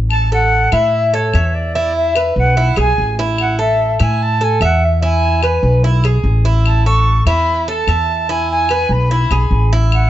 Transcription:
Already playing: upright bass A1
0.10 flute A5, claves
0.32 cuban tres A4, flute F#5
0.72 upright bass A2, cuban tres E4, flute E5, claves
1.13 cuban tres A4, flute C#5
1.34 upright bass E2, cuban tres E5, claves
1.54 flute D5
1.75 cuban tres E4
1.96 flute E5
2.16 cuban tres B4, claves
2.36 upright bass B1, flute F#5
2.57 cuban tres E4
2.76 upright bass B1, cuban tres G#4, flute G#5, claves
2.98 upright bass A1
3.19 cuban tres E4
3.38 flute F#5, claves
3.59 cuban tres A4, flute E5
3.99 upright bass A2, cuban tres E4, flute G#5, claves
4.22 flute A5
4.41 cuban tres A4, flute G#5
4.61 upright bass E2, cuban tres E5, flute F#5, claves
4.84 flute E5
5.02 cuban tres E4, flute G#5
5.43 cuban tres B4, claves
5.63 upright bass B1
5.84 cuban tres E4
6.04 cuban tres G#4, claves
6.24 upright bass A1
6.45 cuban tres E4
6.66 flute A5, claves
6.86 cuban tres A4, flute C#6
7.25 upright bass E2, cuban tres E4, flute B5, claves
7.68 cuban tres A4, flute A5
7.87 upright bass E2, cuban tres E5, claves
8.29 cuban tres E4, flute G#5
8.51 flute G#5
8.69 cuban tres B4, claves
8.89 upright bass B1, flute B5
9.11 cuban tres E4
9.31 upright bass B1, cuban tres G#4, claves
9.51 upright bass A1
9.73 cuban tres E4
9.92 flute F#5, claves

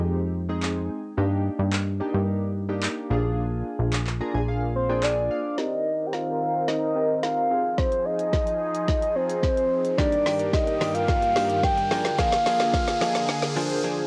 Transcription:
Already playing: analog synth bass F2, synth keys G#3 C4 D#4 G4
0.49 synth keys G#3 C4 D#4 G#4
0.63 clap
1.17 analog synth bass G2, synth keys A#3 D4 D#4 G4
1.59 analog synth bass G2
1.73 clap
2.00 synth keys A#3 D4 D#4 G4
2.14 analog synth bass G2
2.69 synth keys A#3 D4 D#4 G4
2.83 clap
3.10 analog synth bass A#1, synth keys A#3 D4 F4 G#4
3.79 analog synth bass A#1
3.93 clap
4.07 clap
4.20 synth keys A#3 D4 F4 G#4 A#5
4.34 analog synth bass A#1, synth keys G#5
4.48 synth keys F5
4.76 soft synth lead C5
4.89 synth keys A#3 D4 F4 G#4 G5
5.03 soft synth lead D5, synth keys G#5, clap
5.31 synth keys F5
5.58 analog synth pad D#3 C4 A#4, synth keys C4 D#4 G4 A#4, soft synth lead D#5, snare, riser
6.06 soft synth lead G5
6.13 soft synth lead F5, snare
6.68 soft synth lead D#5, snare
6.96 synth keys C4 D#4 G4 A#4
7.23 soft synth lead F5, snare
7.50 analog synth pad F3 D#4 G#4, synth keys C4 D#4 F4 G#4
7.78 soft synth lead C5, kick, snare
7.92 closed hi-hat
8.05 soft synth lead D#5
8.19 closed hi-hat
8.33 kick, snare
8.47 closed hi-hat
8.75 closed hi-hat
8.88 kick, snare
9.02 closed hi-hat
9.15 synth keys C4 D#4 F4 G#4, soft synth lead C5
9.30 closed hi-hat
9.43 kick, snare
9.57 closed hi-hat
9.85 closed hi-hat
9.98 analog synth pad G2 D#3 A#3 G4, clean electric guitar D#3 A#3 D4 G4, synth keys G3 D4 D#4 G4 A#4, soft synth lead D5, kick, snare
10.12 closed hi-hat
10.26 clean electric guitar D#3 A#3 D4 G4, snare, open hi-hat
10.39 clean electric guitar D#3 A#3 D4 G4, closed hi-hat
10.53 soft synth lead D#5, muted clean electric guitar stroke, kick, snare
10.67 muted clean electric guitar stroke, closed hi-hat
10.81 clean electric guitar D#3 A#3 D4 G4, snare, open hi-hat
10.94 clean electric guitar D#3 A#3 D4 G4, soft synth lead F5, closed hi-hat
11.08 kick, snare
11.22 muted clean electric guitar stroke, closed hi-hat
11.36 clean electric guitar D#3 A#3 D4 G4, synth keys G3 D4 D#4 G4 A#4, snare, open hi-hat
11.50 muted clean electric guitar stroke, closed hi-hat
11.63 soft synth lead G5, muted clean electric guitar stroke, kick, snare
11.77 muted clean electric guitar stroke, closed hi-hat
11.91 analog synth pad D3 A#3 G#4, clean electric guitar F3 A#3 D4 G#4, synth keys D4 F4 G#4 A#4, snare, open hi-hat
12.05 muted clean electric guitar stroke, snare, closed hi-hat
12.18 clean electric guitar F3 A#3 D4 G#4, soft synth lead F5, kick, snare, shaker
12.32 snare, closed hi-hat, shaker
12.46 clean electric guitar F3 A#3 D4 G#4, snare, open hi-hat, shaker
12.60 clean electric guitar F3 A#3 D4 G#4, snare, closed hi-hat, shaker
12.74 kick, snare, shaker
12.88 muted clean electric guitar stroke, snare, closed hi-hat, shaker
13.01 clean electric guitar F3 A#3 D4 G#4, synth keys D#5, snare, open hi-hat, shaker
13.15 clean electric guitar F3 A#3 D4 G#4, snare, closed hi-hat, shaker
13.28 synth keys F5, muted clean electric guitar stroke, snare, shaker
13.42 muted clean electric guitar stroke, snare, closed hi-hat, shaker
13.56 clean electric guitar F3 A#3 D4 G#4, synth keys D4 F4 G#4 C5 G5, open hi-hat, shaker
13.70 muted clean electric guitar stroke, closed hi-hat, shaker
13.84 clean electric guitar F3 A#3 D4 G#4, synth keys G#5
13.97 muted clean electric guitar stroke

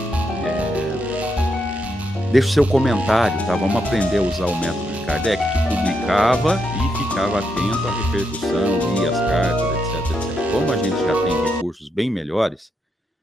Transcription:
Already playing: grand piano G#3 C#4 E4
0.13 upright bass D#2, grand piano G#5, short guiro
0.28 grand piano G3 C#4 F4 G5, long guiro
0.44 grand piano D#5
0.59 upright bass G#1, grand piano A#4, short guiro
0.75 grand piano G4, short guiro
0.90 grand piano A#3 B3 F#4, long guiro
1.01 grand piano A#4
1.12 grand piano D#5
1.21 grand piano F#5, short guiro
1.37 upright bass D#2, grand piano A#3 B3 F#4 G#5, short guiro
1.52 grand piano F#5, long guiro
1.83 upright bass G2, short guiro
1.99 short guiro
2.14 grand piano A#3 C#4 F4, long guiro
2.46 short guiro
2.61 upright bass F#2, short guiro
2.76 grand piano A#3 C4 E4 A#5, long guiro
2.92 grand piano G#5
3.07 upright bass F2, grand piano A#5, short guiro
3.23 grand piano F#5, short guiro
3.38 grand piano G3 G#3 D#4 G#5, long guiro, maracas
3.54 grand piano G5, maracas
3.69 grand piano F5, short guiro, maracas
3.85 upright bass C2, grand piano E5, short guiro, maracas
4.00 grand piano D#5, long guiro, maracas
4.17 maracas
4.31 upright bass E2, short guiro, maracas
4.47 grand piano G#5, short guiro, maracas
4.62 grand piano D3 F#3 G#3 C#4, long guiro, maracas
4.78 maracas
4.93 short guiro, maracas
5.08 upright bass E2, grand piano F#5, short guiro, maracas
5.24 grand piano E5, long guiro, maracas
5.40 grand piano F#5, maracas
5.55 upright bass D#2, grand piano E5, short guiro, maracas
5.66 grand piano D5
5.70 short guiro, maracas
5.77 grand piano F#5
5.85 grand piano F3 G3 D4 G5, long guiro, maracas
6.01 grand piano A#4, maracas
6.17 grand piano D5, short guiro, maracas
6.32 upright bass A#1, grand piano F5, short guiro, maracas
6.48 grand piano G5, long guiro, maracas
6.64 grand piano A#5, maracas
6.79 upright bass D#2, grand piano C6, short guiro, maracas
6.95 grand piano C#6, short guiro, maracas
7.10 grand piano F3 G3 D4 D6, long guiro, maracas
7.26 grand piano F5, maracas
7.41 grand piano A#5, short guiro, maracas
7.56 upright bass A#1, grand piano D6, short guiro, maracas
7.73 grand piano D#6, long guiro, maracas
7.88 grand piano A#5, maracas
8.03 upright bass D#2, short guiro, maracas
8.18 short guiro, maracas
8.34 long guiro, maracas
8.42 grand piano A#3 D4 F4 G4
8.49 grand piano A#3 D4 F4 G4, maracas
8.65 vibraphone A#4, flute A#5, short guiro, maracas
8.73 grand piano A#3 D4 F4 G4
8.80 upright bass A#1, vibraphone C5, flute C6, short guiro, maracas
8.96 vibraphone D5, flute D6, long guiro, maracas
9.11 grand piano A#3 D4 F4 G4, vibraphone F5, flute F6, maracas
9.27 upright bass A#1, short guiro, maracas
9.42 grand piano A#3 D4 F4 A#4, vibraphone D#5, flute D#6, short guiro, maracas
9.58 vibraphone C#5, flute C#6, long guiro, maracas
9.74 vibraphone A#4, flute A#5, maracas
9.90 short guiro, maracas
10.05 upright bass D#2, short guiro, maracas
10.13 grand piano A#3 C#4 E4 G#4
10.21 long guiro, maracas
10.37 grand piano A#3 C#4 F4 G4, maracas
10.51 upright bass G#1, short guiro, maracas
10.60 grand piano A#3 C#4 F4 G4
10.68 short guiro, maracas
10.83 long guiro, maracas
10.91 grand piano B3 D#4 F#4 A#4
10.99 grand piano B3 D#4 F#4 A#4, maracas
11.14 vibraphone C#5, flute C#6, short guiro, maracas
11.22 grand piano B3 D#4 F#4 A#4
11.29 upright bass D#2, vibraphone B4, flute B5, short guiro, maracas
11.45 vibraphone A#4, flute A#5, long guiro, maracas

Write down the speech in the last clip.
É, deixa o seu comentário, tá? Vamos aprender a usar o método de Kardec, que publicava e ficava atento à repercussão, lia as cartas, etc, etc. Como a gente já tem recursos bem melhores